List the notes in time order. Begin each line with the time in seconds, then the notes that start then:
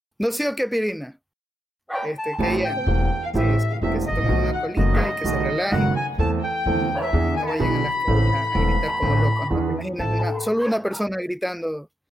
1.94 G5
2.18 A5
2.38 A1 A2 E3 A3 C4 G4 A5
2.64 G5
2.87 E1 E2 E3 A3 C4 G4
3.23 F5
3.34 A1 A2 E3 A3 C4 G4 E5
3.71 F5
3.82 E1 E2 E3 A3 C4 G4 E5
4.07 D#5
4.11 G#1
4.17 A1
4.23 A#1
4.28 B1 B2 D#3 A3 B3 F#4
4.54 F#5
4.77 F#1 F#2 D#3 A3 B3 F#4 D#5
5.24 B1 B2 D#3 A3 B3 F#4
5.72 F#1 F#2 D#3 A3 B3 F#4 F#5
5.95 G#5
6.18 E2 E3 A3 C4 A4 A5
6.42 G5
6.66 E2 E3 A3 C4 A4
7.01 E5
7.13 E2 E3 B3 D4 G#4
7.36 G#5
7.48 A5
7.59 B1 B2 E3 B3 D4 G#4 B5
8.07 A1 A2 E3 A3 C4 A4
8.55 E1 E2 E3 A3 C4 A4
9.02 A1 A2 E3 A3 C4 A4
9.50 E2 E3 B3 D4 G#4
9.98 A1 C4 E4 A4 A5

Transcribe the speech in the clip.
No sé o qué, Pirina. Este, que ella, sí, sí, que se tomen una colita y que se relajen y, y no vayan a las calles a, a, gritar como locos. ¿No te imaginas una, solo una persona gritando